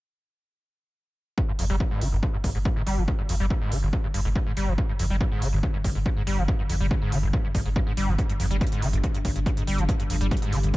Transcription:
1.38 G2 D3, kick
1.49 G2
1.59 G1 F2, open hi-hat
1.70 G1 G3
1.80 G3, kick
1.91 G#2
2.01 G1 D3, open hi-hat
2.12 G1
2.23 A#2, kick
2.34 G2
2.44 G1 G2, kick, open hi-hat
2.55 G1 G#2
2.65 G3, kick
2.76 G#2
2.86 G1 G3, open hi-hat
2.97 G1 F3
3.08 G2, kick
3.19 G2
3.29 G1 F2, open hi-hat
3.40 G1 G3
3.50 G3, kick
3.61 G#2
3.72 G1 D3, open hi-hat
3.83 G1
3.93 A#2, kick
4.04 G2
4.14 G1 G2, open hi-hat
4.25 G1 G#2
4.36 G3, kick
4.46 G#2
4.57 G1 G3, open hi-hat
4.68 G1 F3
4.78 G2, kick
4.89 G2
4.99 G1 F2, open hi-hat
5.10 G1 G3
5.21 G3, kick
5.32 G#2
5.42 G1 D3, open hi-hat
5.53 G1
5.63 A#2, kick
5.74 G2
5.84 G1 G2, kick, open hi-hat
5.95 G1 G#2
6.06 G3, kick
6.17 G#2
6.27 G1 G3, open hi-hat
6.38 G1 F3
6.48 G2, kick
6.59 G2
6.69 G1 F2, open hi-hat
6.80 G1 G3
6.91 G3, kick
7.02 G#2
7.12 G1 D3, open hi-hat
7.23 G1
7.33 A#2, kick
7.44 G2
7.55 G1 G2, kick, open hi-hat
7.66 G1 G#2
7.76 G3, kick
7.87 G#2
7.97 G1 G3, open hi-hat
8.08 G1 F3
8.18 G2, kick, closed hi-hat
8.29 G2, closed hi-hat
8.40 G1 F2, open hi-hat
8.51 G1 G3, closed hi-hat
8.61 G3, kick, closed hi-hat
8.67 closed hi-hat
8.72 G#2, closed hi-hat
8.82 G1 D3, open hi-hat
8.93 G1, closed hi-hat
9.04 A#2, kick, closed hi-hat
9.14 G2, closed hi-hat
9.25 G1 G2, kick, open hi-hat
9.36 G1 G2, closed hi-hat
9.46 G3, kick, closed hi-hat
9.57 G#2, closed hi-hat
9.67 G1 G3, open hi-hat
9.78 G1 F3, closed hi-hat
9.89 G2, kick, closed hi-hat
10.00 G2, closed hi-hat
10.10 G1 F2, open hi-hat
10.21 G1 G3, closed hi-hat
10.31 G3, kick, closed hi-hat
10.37 closed hi-hat
10.42 G#2, closed hi-hat
10.52 G1 D3, open hi-hat
10.63 G1, closed hi-hat

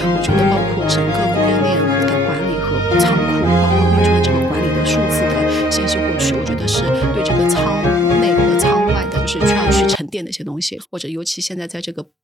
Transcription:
Already playing: G#1 C5
0.01 F3 D#4 F4 C5 F5 C6
0.15 G#4 D#5 G#5
0.27 G#2 G3 G4 G#4 A#4 C#5 G5 G#5
0.40 G#4 A#4 F5
0.54 F3 F4 G#4 C#5 F5 G#5
0.68 G#4 A#4 F5
0.81 D#3 D#4 G#4 C#5 D#5 G#5
0.94 G#4 A#4 F5
1.08 F3 F4 G#4 C#5 F5 G#5
1.22 G#4 A#4 F5
1.34 D#3 D#4 G#4 C#5 D#5 G#5
1.47 G#4 A#4 F5
1.60 C#3 C#4 G#4 C#5 G#5
1.73 G#4 A#4 F5
1.86 F4 G#4 C#5 G#5
2.00 G#4 A#4 F5
2.12 G#4 C#5 G#5
2.25 G#4 A#4 F5
2.38 G1 A#4 D#5
2.90 D#2 F3 F4 F5
3.17 D#3 D#4 D#5
3.43 F2 F3 F4 G#4 C5 F5 G#5
3.70 G3 G4 G5
3.97 G#3 G#4 C5 G#5
4.24 C3 C4 C5
4.50 D#2 D#3 D#4 G#4 C5 D#5 G#5
5.07 A#4
5.35 G#4
5.61 D#2 A#4 D#5 G5
6.18 C#3 C#4 C#5
6.32 C3 C4 C5
6.45 A#2 A#3 A#4 C5
6.58 G#2 G#3 G#4
6.73 C2 A#2 A#3 G#4 A#4 D#5 G#5
6.87 C3 C4 C5
7.01 C2 C#3 C#4 G#4 C#5 D#5 G#5
7.15 D#3 D#4 D#5
7.28 C2 F3 F4 G#4 D#5 F5 G#5
7.56 C2 D#3 D#4 G#4 D#5 G#5
7.82 C#2 F3 F4 G4 G#4 C#5 F5 G#5
8.10 C#2 G#4 C#5 G#5
8.36 C#2 G#4 A#4 C#5 G#5
8.61 C#2 G#3 G#4 C#5 G#5
8.88 C#2 A#4 D#5
9.14 C#2 A#4 D#5
9.40 C#2 G#3 G#4 A#4 D#5 G#5
9.66 C#2 G3 G4 A#4 D#5 G5
9.92 C2 G#3

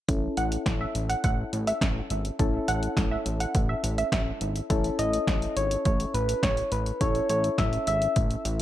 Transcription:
0.08 A1 C#4 E4 A4, kick, closed hi-hat
0.37 A1 F#5, closed hi-hat
0.52 closed hi-hat
0.66 A1, kick, snare, closed hi-hat
0.81 E5
0.95 A1, closed hi-hat
1.09 F#5, closed hi-hat
1.24 A1 F#5, kick, closed hi-hat
1.53 A1, closed hi-hat
1.67 E5, closed hi-hat
1.81 A1, kick, snare, closed hi-hat
2.10 G#1, closed hi-hat
2.25 closed hi-hat
2.39 A1 C#4 E4 A4, kick, closed hi-hat
2.68 A1 F#5, closed hi-hat
2.83 closed hi-hat
2.97 A1, kick, snare, closed hi-hat
3.11 E5
3.26 A1, closed hi-hat
3.40 F#5, closed hi-hat
3.55 A1, kick, closed hi-hat
3.69 E5
3.84 A1, closed hi-hat
3.98 E5, closed hi-hat
4.12 A1 E5, kick, snare, closed hi-hat
4.41 G#1, closed hi-hat
4.56 closed hi-hat
4.70 A1 C#4 E4 A4, kick, closed hi-hat
4.84 closed hi-hat
4.99 A1 D#5, closed hi-hat
5.13 closed hi-hat
5.27 A1, kick, snare, closed hi-hat
5.42 closed hi-hat
5.57 G#1 C#5, closed hi-hat
5.71 closed hi-hat
5.85 A1 C#5, kick, closed hi-hat
6.00 closed hi-hat
6.14 A1 B4, closed hi-hat
6.29 closed hi-hat
6.43 A1 C#5, kick, snare, closed hi-hat
6.57 closed hi-hat
6.72 A1 B4, closed hi-hat
6.86 closed hi-hat
7.01 A1 C#4 E4 A4 C#5, kick, closed hi-hat
7.15 closed hi-hat
7.29 A1 C#5, closed hi-hat
7.44 closed hi-hat
7.58 A1 E5, kick, snare, closed hi-hat
7.73 closed hi-hat
7.87 G#1 E5, closed hi-hat
8.02 closed hi-hat
8.16 A1, kick, closed hi-hat
8.31 closed hi-hat
8.45 A1, closed hi-hat

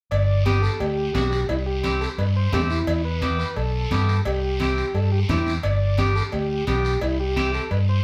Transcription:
0.11 G1 D5, cowbell, high conga, long guiro
0.46 B3 D4 G4, cowbell, high conga, short guiro
0.62 A4, short guiro
0.80 D2 G4, cowbell, high conga, long guiro
1.14 B1 B3 D4 F#4 G4, cowbell, high conga, low timbale, short guiro
1.32 short guiro
1.49 C2 E4, cowbell, high conga, long guiro
1.66 G4
1.83 C4 E4 G4, cowbell, high conga, short guiro
2.01 A4, short guiro
2.18 G2 B4, cowbell, high conga, long guiro
2.36 C5
2.52 E2 C4 E4 G4, cowbell, high conga, low conga, low timbale, short guiro
2.70 E4, short guiro
2.87 E2, cowbell, high conga, long guiro
3.05 B4
3.22 B3 E4 G4, cowbell, high conga, short guiro
3.39 B4, short guiro
3.56 B1 A4, cowbell, high conga, long guiro
3.91 G2 B3 E4 G4, cowbell, high conga, short guiro
4.09 short guiro
4.25 C2 G4, cowbell, high conga, long guiro
4.60 C4 E4 G4, cowbell, high conga, short guiro
4.78 short guiro
4.94 G2 A4, cowbell, high conga, long guiro
5.12 G4
5.29 E2 C4 E4 G4, cowbell, high conga, low conga, short guiro
5.47 short guiro
5.63 G1 D5, cowbell, high conga, long guiro
5.98 B3 D4 G4, cowbell, high conga, short guiro
6.16 A4, short guiro
6.32 D2 G4, cowbell, high conga, long guiro
6.67 B1 B3 D4 G4, cowbell, high conga, short guiro
6.85 short guiro
7.01 C2 E4, cowbell, high conga, long guiro
7.20 G4
7.36 C4 E4 G4, cowbell, high conga, short guiro
7.54 A4, short guiro
7.71 G2 B4, cowbell, high conga, long guiro
7.89 C5

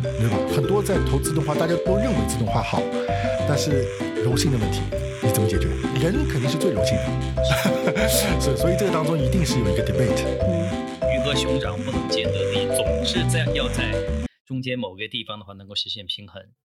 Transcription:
0.02 C2 G4 D5, high conga, long guiro
0.32 C4 E4 G4 C5, high conga, short guiro
0.48 F4 A4, high conga, short guiro
0.63 C2 E4 G4, high conga, long guiro
0.92 C2 C4 E4 G4 A4, high conga, short guiro
1.09 short guiro
1.24 C2 E4 G4, high conga, long guiro
1.54 C4 E4 G4 A4 D5, high conga, short guiro
1.70 A4 C5, short guiro
1.86 C2 C5 E5, high conga, low conga, long guiro
2.15 D2 C4 E4 G4, high conga, low conga, short guiro
2.32 short guiro
2.47 G1 D5 F5, high conga, long guiro
2.76 B3 D4 G4 B4 D5, high conga, short guiro
2.92 B4 D5, high conga, short guiro
3.07 G1 D5 F5, high conga, long guiro
3.23 C5 E5, high conga
3.38 G1 B3 D4 F4, high conga, short guiro
3.53 B4 D5, short guiro
3.69 G1 G4 B4, high conga, long guiro
3.99 B3 D4 E4, high conga, short guiro
4.15 F4 A4, short guiro
4.30 G1 D4 G4, high conga, long guiro
4.47 high conga
4.61 G1 B3 D4 G4, low conga, short guiro
4.77 low conga, short guiro
4.92 C2 G4 D5, high conga, long guiro
5.22 C4 E4 G4 C5, high conga, short guiro
5.38 F4 A4, short guiro
5.53 C2 E4 G4, high conga, long guiro
5.83 C2 C4 E4 G4, high conga, short guiro
5.99 short guiro
6.14 C2 E4 G4, high conga, long guiro
6.44 C4 E4 G4 D5, high conga, short guiro
6.60 A4 C5, high conga, short guiro
6.75 C2 C5 E5, high conga, long guiro
6.92 high conga
7.05 C2 C4 E4 G4, high conga, low conga, short guiro
7.21 short guiro
7.36 C2 C5 E5, high conga, long guiro
7.66 C4 E4 G4 C5, high conga, short guiro
7.82 A4 C5, high conga, short guiro
7.97 C2 C5 E5, high conga, long guiro
8.12 B4 D5, high conga
8.27 C2 C4 E4 G4, high conga, short guiro
8.43 A4 C5, short guiro
8.58 C2 C5 E5, high conga, long guiro
8.88 C4 E4 A4, high conga, short guiro
9.03 B4 D5, high conga, short guiro
9.18 C2 G4 C5, high conga, low conga, long guiro
9.33 high conga
9.48 C2 C4 E4 A4, high conga, low conga, short guiro
9.65 A4 C5, short guiro
9.78 C2 G4 D5, high conga, long guiro
9.95 A4 C5
10.07 C4 E4 G4 C5, high conga, short guiro
10.24 B4 D5, short guiro
10.40 G2 C5 E5, high conga, low conga, long guiro
10.71 E2 C4 E4 G4, high conga, short guiro
10.87 short guiro
11.02 C2 C5 E5, high conga, low conga, long guiro
11.17 high conga
11.32 C4 E4 A4, high conga, short guiro
11.46 A4 C5, short guiro
11.63 G2, high conga, low conga, long guiro
11.78 high conga
11.92 E2 C4 E4 G4, high conga, low conga, short guiro
12.09 A4 C5, short guiro
12.24 G1 B4 D5, high conga, long guiro
12.39 G4 B4
12.54 B3 D4 G4 B4, high conga, short guiro
12.69 C5 E5, short guiro
12.85 D2 B4 D5, high conga, low conga, long guiro
13.01 high conga
13.15 B1 B3 D4 G4, high conga, short guiro
13.32 short guiro
13.46 G1 B4 D5, high conga, low conga, long guiro
13.62 high conga
13.76 B3 D4 E4, high conga, short guiro
13.92 B4 D5, short guiro
14.07 D2, high conga, low conga, long guiro
14.23 high conga

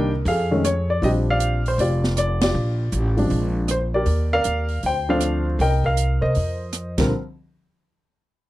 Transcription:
Already playing: C2 D#3 G3 A#3 D4 G4 A#4 D#5 G5
0.25 F2 G#4 A4 F5, open hi-hat
0.51 D#3 G#3 A3 C#4
0.65 C#5, cross-stick, closed hi-hat
0.90 D5
1.02 A#1 F3 G3 C4 D4 G4 D#5, open hi-hat
1.30 D5 F5
1.40 closed hi-hat
1.66 C5, open hi-hat
1.78 F1 F4 G4 D5, open hi-hat
2.04 snare
2.17 D5, cross-stick, closed hi-hat
2.41 F4 G4 D5, snare, ride
2.54 A#1
2.92 A1, closed hi-hat
3.17 F3 G#3 C4 D4, open hi-hat
3.30 A#1, open hi-hat
3.68 C5, cross-stick, closed hi-hat
3.94 G4 A#4 D5
4.06 D#2, open hi-hat
4.33 A#4 D5 F5
4.44 D#2, closed hi-hat
4.68 open hi-hat
4.83 D2 C5 G5, open hi-hat
5.09 F3 A3 C4 D4 A4 C5 F5
5.20 cross-stick, closed hi-hat
5.59 C2 A#4 D#5 G5, open hi-hat
5.84 A#4 F5, kick
5.97 closed hi-hat
6.21 C3 A#4 C5 D#5
6.35 F2, open hi-hat
6.73 cross-stick, closed hi-hat
6.98 A#1 D3 F3 G3 C4 A#4, kick, snare, crash

